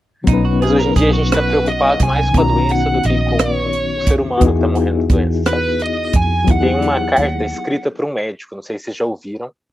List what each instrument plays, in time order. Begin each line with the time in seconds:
0.24 fingered electric bass B1, reed electric piano F#3 B3, kick, closed hi-hat
0.28 reed electric piano C#4 D#4, clean electric guitar D#4
0.33 reed electric piano B4
0.45 clean electric guitar F#4
0.62 clean electric guitar G#4, closed hi-hat
0.79 clean electric guitar A#4
0.96 fingered electric bass B1, clean electric guitar G#4, kick, closed hi-hat
1.13 clean electric guitar F#4
1.32 lead electric guitar B4, cross-stick, closed hi-hat
1.66 lead electric guitar D#5, closed hi-hat
2.00 fingered electric bass C2, lead electric guitar G#5, kick, closed hi-hat
2.31 reed electric piano D#3 B3, kick, closed hi-hat
2.35 fingered electric bass B1, reed electric piano C#4 D#4, lead electric guitar A#5
2.40 reed electric piano F#4
2.69 lead electric guitar F#5, closed hi-hat
3.03 fingered electric bass A#1, lead electric guitar D#5, closed hi-hat
3.39 lead electric guitar C#5, cross-stick, closed hi-hat
3.73 closed hi-hat
4.07 fingered electric bass F2, kick, closed hi-hat
4.38 reed electric piano B3 F#4, kick, closed hi-hat
4.42 fingered electric bass E2, reed electric piano D#4 E4
4.47 reed electric piano G#4
4.75 closed hi-hat
5.10 fingered electric bass E2, kick, closed hi-hat
5.46 lead electric guitar B4, cross-stick, closed hi-hat
5.79 lead electric guitar D#5, closed hi-hat
6.13 fingered electric bass F2, lead electric guitar G#5, kick, closed hi-hat
6.44 reed electric piano F#3 B3, kick, closed hi-hat
6.48 fingered electric bass E2, reed electric piano D#4 E4, lead electric guitar F#5
6.54 reed electric piano G4
6.60 reed electric piano G#4
6.82 closed hi-hat
7.16 fingered electric bass D#2, closed hi-hat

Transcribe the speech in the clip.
Uhum. Mas hoje em dia a gente está preocupado mais com a doença do que com o ser humano que está morrendo de doença, sabe? Sim. E tem uma carta escrita por um médico, não sei se vocês já ouviram,